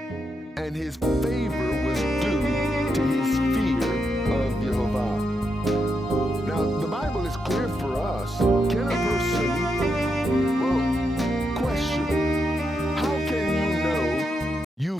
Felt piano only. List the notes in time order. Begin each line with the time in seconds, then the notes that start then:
Already playing: G#1 G#2 D#3 F3 B3 D#4 G#4 B4
0.09 F3 B3 D#4 G#4
1.01 C3 G3 A#3 C4 D#4 A#4
1.95 D#3 G3 A#3 C4 A#4
2.41 D#3 G3 A#3 C4 G4
2.87 G3 A#3 C4 D#4 F4
3.79 G3 A#3 C4 D#4 C5
4.25 G#2 F3 G#3 C4 D#4 G#4
5.64 F3 G#3 C4 D#4 G#4
6.09 F3 G#3 C4 D#4 G4
6.55 F3 G#3 C4 D#4 G#4
7.02 G5
7.47 F3 G#3 C4 D#4 G#4 F5
7.95 D#5
8.39 A#2 F3 G3 A#3 D4 G4
9.31 F3 G3 A#3 D4 G4
9.78 F3 G3 A#3 D4 G4
10.24 F3 G3 A#3 D4 G4
11.17 F3 G3 A#3 D4 A#4
12.09 D#3 A#3 G4
13.01 A#3 D#4 G4
13.47 A#3 D#4 A#4
13.93 A#3 D#4 A#4